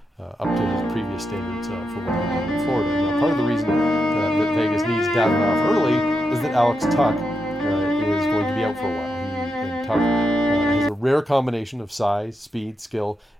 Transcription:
0, 0, Header, 1, 3, 480
1, 0, Start_track
1, 0, Key_signature, -2, "major"
1, 0, Tempo, 807537
1, 268, Time_signature, 4, 2, 24, 8
1, 2668, Tempo, 780234
1, 6604, End_track
2, 0, Start_track
2, 0, Title_t, "Cello"
2, 0, Program_c, 0, 42
2, 267, Note_on_c, 0, 60, 53
2, 500, Note_on_c, 0, 58, 43
2, 509, Note_off_c, 0, 60, 0
2, 1236, Note_on_c, 0, 60, 53
2, 1245, Note_off_c, 0, 58, 0
2, 1472, Note_on_c, 0, 62, 52
2, 1481, Note_off_c, 0, 60, 0
2, 2184, Note_off_c, 0, 62, 0
2, 2187, Note_on_c, 0, 63, 57
2, 2896, Note_on_c, 0, 65, 54
2, 2905, Note_off_c, 0, 63, 0
2, 3128, Note_on_c, 0, 63, 57
2, 3137, Note_off_c, 0, 65, 0
2, 3855, Note_on_c, 0, 60, 51
2, 3864, Note_off_c, 0, 63, 0
2, 4101, Note_on_c, 0, 62, 45
2, 4110, Note_off_c, 0, 60, 0
2, 4330, Note_off_c, 0, 62, 0
2, 4334, Note_on_c, 0, 60, 48
2, 4579, Note_on_c, 0, 62, 49
2, 4589, Note_off_c, 0, 60, 0
2, 4835, Note_on_c, 0, 63, 56
2, 4845, Note_off_c, 0, 62, 0
2, 5079, Note_on_c, 0, 60, 58
2, 5088, Note_off_c, 0, 63, 0
2, 5311, Note_off_c, 0, 60, 0
2, 5315, Note_on_c, 0, 60, 59
2, 6018, Note_off_c, 0, 60, 0
2, 6035, Note_on_c, 0, 62, 59
2, 6604, Note_off_c, 0, 62, 0
2, 6604, End_track
3, 0, Start_track
3, 0, Title_t, "Grand piano"
3, 0, Program_c, 1, 0
3, 261, Note_on_c, 1, 53, 26
3, 262, Note_on_c, 1, 34, 28
3, 262, Note_on_c, 1, 58, 25
3, 263, Note_on_c, 1, 62, 25
3, 392, Control_c, 1, 64, 127
3, 1209, Note_off_c, 1, 53, 0
3, 1210, Note_off_c, 1, 34, 0
3, 1210, Note_off_c, 1, 58, 0
3, 1210, Note_off_c, 1, 62, 0
3, 1231, Note_on_c, 1, 33, 35
3, 1232, Note_on_c, 1, 53, 30
3, 1233, Note_on_c, 1, 60, 28
3, 1246, Control_c, 1, 64, 0
3, 1354, Control_c, 1, 64, 127
3, 2166, Note_off_c, 1, 33, 0
3, 2166, Note_off_c, 1, 53, 0
3, 2166, Note_off_c, 1, 60, 0
3, 2185, Note_on_c, 1, 63, 26
3, 2186, Note_on_c, 1, 31, 30
3, 2187, Note_on_c, 1, 55, 25
3, 2187, Note_on_c, 1, 58, 27
3, 2203, Control_c, 1, 64, 0
3, 2300, Control_c, 1, 64, 127
3, 3114, Note_off_c, 1, 63, 0
3, 3115, Note_off_c, 1, 31, 0
3, 3115, Note_off_c, 1, 55, 0
3, 3116, Note_off_c, 1, 58, 0
3, 3138, Note_on_c, 1, 55, 31
3, 3140, Note_on_c, 1, 31, 37
3, 3140, Note_on_c, 1, 58, 30
3, 3141, Note_on_c, 1, 63, 30
3, 4077, Note_off_c, 1, 55, 0
3, 4078, Note_off_c, 1, 31, 0
3, 4078, Note_off_c, 1, 58, 0
3, 4078, Note_off_c, 1, 63, 0
3, 4100, Note_on_c, 1, 33, 33
3, 4100, Note_on_c, 1, 63, 27
3, 4101, Note_on_c, 1, 53, 26
3, 4101, Note_on_c, 1, 60, 27
3, 4113, Control_c, 1, 64, 0
3, 4223, Control_c, 1, 64, 127
3, 6006, Note_off_c, 1, 33, 0
3, 6006, Note_off_c, 1, 63, 0
3, 6007, Note_off_c, 1, 53, 0
3, 6007, Note_off_c, 1, 60, 0
3, 6020, Note_on_c, 1, 53, 28
3, 6023, Note_on_c, 1, 34, 38
3, 6023, Note_on_c, 1, 58, 30
3, 6025, Note_on_c, 1, 62, 30
3, 6042, Control_c, 1, 64, 0
3, 6146, Control_c, 1, 64, 127
3, 6604, Note_off_c, 1, 34, 0
3, 6604, Note_off_c, 1, 53, 0
3, 6604, Note_off_c, 1, 58, 0
3, 6604, Note_off_c, 1, 62, 0
3, 6604, End_track
0, 0, End_of_file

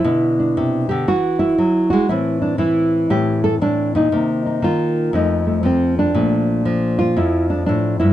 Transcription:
0, 0, Header, 1, 2, 480
1, 0, Start_track
1, 0, Tempo, 507614
1, 49, Time_signature, 4, 2, 24, 8
1, 7682, End_track
2, 0, Start_track
2, 0, Title_t, "Nylon-string guitar"
2, 0, Program_c, 0, 24
2, 0, Note_on_c, 0, 64, 98
2, 42, Note_on_c, 0, 47, 73
2, 54, Note_on_c, 0, 50, 49
2, 58, Note_on_c, 0, 62, 47
2, 361, Note_off_c, 0, 62, 0
2, 372, Note_on_c, 0, 62, 53
2, 531, Note_off_c, 0, 50, 0
2, 540, Note_on_c, 0, 48, 64
2, 836, Note_off_c, 0, 64, 0
2, 840, Note_on_c, 0, 67, 94
2, 851, Note_off_c, 0, 48, 0
2, 859, Note_on_c, 0, 50, 57
2, 986, Note_off_c, 0, 47, 0
2, 993, Note_off_c, 0, 62, 0
2, 1006, Note_off_c, 0, 67, 0
2, 1015, Note_off_c, 0, 50, 0
2, 1019, Note_on_c, 0, 52, 71
2, 1023, Note_on_c, 0, 66, 89
2, 1316, Note_on_c, 0, 64, 89
2, 1493, Note_off_c, 0, 52, 0
2, 1497, Note_on_c, 0, 54, 61
2, 1786, Note_off_c, 0, 66, 0
2, 1798, Note_on_c, 0, 66, 89
2, 1809, Note_off_c, 0, 54, 0
2, 1823, Note_on_c, 0, 56, 62
2, 1964, Note_off_c, 0, 64, 0
2, 1965, Note_off_c, 0, 66, 0
2, 1977, Note_on_c, 0, 64, 88
2, 1978, Note_off_c, 0, 56, 0
2, 1990, Note_on_c, 0, 45, 71
2, 1993, Note_on_c, 0, 52, 45
2, 2005, Note_on_c, 0, 60, 52
2, 2282, Note_off_c, 0, 64, 0
2, 2286, Note_on_c, 0, 62, 83
2, 2430, Note_off_c, 0, 52, 0
2, 2441, Note_on_c, 0, 52, 66
2, 2446, Note_off_c, 0, 62, 0
2, 2450, Note_on_c, 0, 64, 96
2, 2921, Note_off_c, 0, 45, 0
2, 2932, Note_on_c, 0, 45, 65
2, 2937, Note_on_c, 0, 67, 100
2, 3248, Note_off_c, 0, 67, 0
2, 3252, Note_on_c, 0, 69, 91
2, 3348, Note_off_c, 0, 69, 0
2, 3407, Note_off_c, 0, 45, 0
2, 3410, Note_off_c, 0, 64, 0
2, 3418, Note_on_c, 0, 45, 60
2, 3423, Note_on_c, 0, 62, 90
2, 3730, Note_off_c, 0, 45, 0
2, 3732, Note_off_c, 0, 62, 0
2, 3734, Note_on_c, 0, 46, 64
2, 3745, Note_on_c, 0, 63, 89
2, 3866, Note_off_c, 0, 52, 0
2, 3893, Note_off_c, 0, 46, 0
2, 3897, Note_on_c, 0, 48, 74
2, 3904, Note_on_c, 0, 51, 49
2, 3905, Note_off_c, 0, 60, 0
2, 3909, Note_on_c, 0, 58, 49
2, 4206, Note_off_c, 0, 63, 0
2, 4218, Note_on_c, 0, 63, 48
2, 4361, Note_off_c, 0, 51, 0
2, 4372, Note_on_c, 0, 51, 60
2, 4374, Note_off_c, 0, 48, 0
2, 4390, Note_on_c, 0, 65, 114
2, 4836, Note_off_c, 0, 63, 0
2, 4839, Note_off_c, 0, 58, 0
2, 4850, Note_off_c, 0, 51, 0
2, 4851, Note_on_c, 0, 41, 76
2, 4859, Note_off_c, 0, 65, 0
2, 4864, Note_on_c, 0, 53, 47
2, 4868, Note_on_c, 0, 57, 45
2, 4871, Note_on_c, 0, 63, 93
2, 5158, Note_off_c, 0, 57, 0
2, 5169, Note_on_c, 0, 57, 46
2, 5312, Note_off_c, 0, 53, 0
2, 5323, Note_on_c, 0, 53, 59
2, 5338, Note_off_c, 0, 63, 0
2, 5345, Note_on_c, 0, 60, 84
2, 5654, Note_off_c, 0, 60, 0
2, 5663, Note_on_c, 0, 62, 84
2, 5786, Note_off_c, 0, 53, 0
2, 5791, Note_off_c, 0, 57, 0
2, 5810, Note_off_c, 0, 41, 0
2, 5810, Note_on_c, 0, 46, 74
2, 5821, Note_on_c, 0, 53, 53
2, 5827, Note_on_c, 0, 57, 52
2, 6281, Note_off_c, 0, 53, 0
2, 6292, Note_on_c, 0, 53, 57
2, 6607, Note_on_c, 0, 65, 108
2, 6769, Note_off_c, 0, 46, 0
2, 6775, Note_on_c, 0, 41, 63
2, 6776, Note_off_c, 0, 62, 0
2, 6779, Note_on_c, 0, 64, 89
2, 7087, Note_off_c, 0, 64, 0
2, 7091, Note_on_c, 0, 62, 83
2, 7236, Note_off_c, 0, 62, 0
2, 7247, Note_on_c, 0, 62, 84
2, 7249, Note_off_c, 0, 65, 0
2, 7251, Note_off_c, 0, 41, 0
2, 7268, Note_on_c, 0, 45, 62
2, 7557, Note_off_c, 0, 62, 0
2, 7561, Note_on_c, 0, 64, 90
2, 7568, Note_off_c, 0, 45, 0
2, 7572, Note_on_c, 0, 43, 57
2, 7682, Note_off_c, 0, 43, 0
2, 7682, Note_off_c, 0, 53, 0
2, 7682, Note_off_c, 0, 57, 0
2, 7682, Note_off_c, 0, 64, 0
2, 7682, End_track
0, 0, End_of_file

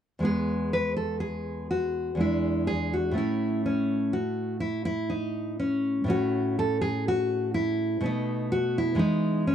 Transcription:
0, 0, Header, 1, 2, 480
1, 0, Start_track
1, 0, Key_signature, 4, "major"
1, 0, Tempo, 981997
1, 114, Time_signature, 3, 2, 24, 8
1, 2993, Tempo, 958466
1, 4708, End_track
2, 0, Start_track
2, 0, Title_t, "Nylon-string guitar"
2, 0, Program_c, 0, 24
2, 93, Note_on_c, 0, 40, 58
2, 99, Note_on_c, 0, 56, 50
2, 110, Note_on_c, 0, 59, 50
2, 121, Note_on_c, 0, 68, 88
2, 350, Note_off_c, 0, 68, 0
2, 358, Note_on_c, 0, 71, 87
2, 470, Note_off_c, 0, 71, 0
2, 472, Note_on_c, 0, 69, 71
2, 585, Note_off_c, 0, 69, 0
2, 587, Note_on_c, 0, 68, 81
2, 823, Note_off_c, 0, 68, 0
2, 834, Note_on_c, 0, 66, 80
2, 1045, Note_off_c, 0, 40, 0
2, 1051, Note_on_c, 0, 40, 51
2, 1053, Note_off_c, 0, 56, 0
2, 1058, Note_off_c, 0, 59, 0
2, 1061, Note_on_c, 0, 56, 44
2, 1068, Note_off_c, 0, 66, 0
2, 1076, Note_on_c, 0, 62, 38
2, 1078, Note_on_c, 0, 64, 78
2, 1306, Note_on_c, 0, 68, 88
2, 1309, Note_off_c, 0, 64, 0
2, 1432, Note_off_c, 0, 68, 0
2, 1435, Note_on_c, 0, 66, 73
2, 1522, Note_on_c, 0, 45, 56
2, 1528, Note_off_c, 0, 40, 0
2, 1531, Note_off_c, 0, 56, 0
2, 1533, Note_on_c, 0, 57, 50
2, 1538, Note_off_c, 0, 62, 0
2, 1540, Note_on_c, 0, 61, 47
2, 1551, Note_off_c, 0, 66, 0
2, 1553, Note_on_c, 0, 64, 79
2, 1782, Note_off_c, 0, 61, 0
2, 1782, Note_off_c, 0, 64, 0
2, 1787, Note_on_c, 0, 61, 79
2, 2019, Note_off_c, 0, 61, 0
2, 2019, Note_on_c, 0, 66, 86
2, 2248, Note_off_c, 0, 66, 0
2, 2250, Note_on_c, 0, 64, 73
2, 2366, Note_off_c, 0, 64, 0
2, 2372, Note_on_c, 0, 64, 93
2, 2491, Note_on_c, 0, 63, 78
2, 2501, Note_off_c, 0, 64, 0
2, 2731, Note_off_c, 0, 63, 0
2, 2735, Note_on_c, 0, 61, 80
2, 2947, Note_off_c, 0, 45, 0
2, 2953, Note_on_c, 0, 45, 61
2, 2959, Note_off_c, 0, 57, 0
2, 2964, Note_on_c, 0, 57, 54
2, 2966, Note_off_c, 0, 61, 0
2, 2972, Note_on_c, 0, 61, 57
2, 2980, Note_on_c, 0, 66, 100
2, 3218, Note_off_c, 0, 66, 0
2, 3226, Note_on_c, 0, 69, 94
2, 3337, Note_off_c, 0, 69, 0
2, 3339, Note_on_c, 0, 68, 93
2, 3465, Note_off_c, 0, 68, 0
2, 3473, Note_on_c, 0, 66, 97
2, 3702, Note_off_c, 0, 66, 0
2, 3704, Note_on_c, 0, 64, 92
2, 3912, Note_off_c, 0, 45, 0
2, 3917, Note_off_c, 0, 57, 0
2, 3922, Note_off_c, 0, 61, 0
2, 3936, Note_on_c, 0, 47, 58
2, 3938, Note_off_c, 0, 64, 0
2, 3941, Note_on_c, 0, 57, 45
2, 3951, Note_on_c, 0, 59, 53
2, 3961, Note_on_c, 0, 63, 81
2, 4188, Note_off_c, 0, 63, 0
2, 4192, Note_on_c, 0, 66, 103
2, 4312, Note_off_c, 0, 66, 0
2, 4324, Note_on_c, 0, 64, 88
2, 4408, Note_on_c, 0, 52, 68
2, 4409, Note_off_c, 0, 47, 0
2, 4411, Note_off_c, 0, 57, 0
2, 4413, Note_on_c, 0, 56, 57
2, 4417, Note_off_c, 0, 59, 0
2, 4424, Note_on_c, 0, 59, 58
2, 4430, Note_on_c, 0, 63, 98
2, 4438, Note_off_c, 0, 64, 0
2, 4661, Note_off_c, 0, 63, 0
2, 4671, Note_on_c, 0, 61, 91
2, 4708, Note_off_c, 0, 52, 0
2, 4708, Note_off_c, 0, 56, 0
2, 4708, Note_off_c, 0, 59, 0
2, 4708, Note_off_c, 0, 61, 0
2, 4708, End_track
0, 0, End_of_file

